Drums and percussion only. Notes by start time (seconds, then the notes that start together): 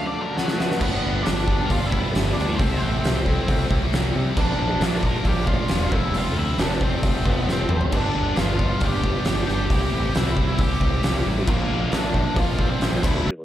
0.38 snare
0.48 snare
0.60 snare
0.71 snare
0.81 kick, crash
1.26 snare, open hi-hat
1.39 snare
1.48 kick
1.70 kick, open hi-hat
1.92 kick
2.15 snare, open hi-hat
2.39 snare
2.60 kick, open hi-hat
3.04 snare, open hi-hat
3.26 kick
3.48 kick, open hi-hat
3.71 kick
3.93 snare, open hi-hat
4.37 kick, crash
4.81 snare, open hi-hat
4.92 snare
5.03 kick
5.25 kick, open hi-hat
5.47 kick
5.68 snare, open hi-hat
5.92 kick
6.14 open hi-hat
6.58 snare, open hi-hat
6.71 snare
6.81 kick
7.03 kick, open hi-hat
7.26 kick
7.49 snare
7.69 mid tom
7.81 floor tom
7.92 kick, crash
8.36 snare, open hi-hat
8.59 kick
8.80 kick, open hi-hat
9.04 kick
9.25 snare, open hi-hat
9.49 snare
9.70 kick, open hi-hat
10.14 snare, open hi-hat
10.27 snare
10.37 kick
10.58 kick, open hi-hat
10.81 kick
11.03 snare, open hi-hat
11.47 kick, crash
11.92 snare, open hi-hat
12.04 snare
12.14 kick
12.36 kick, open hi-hat
12.59 kick
12.81 snare, open hi-hat
13.03 kick, snare, crash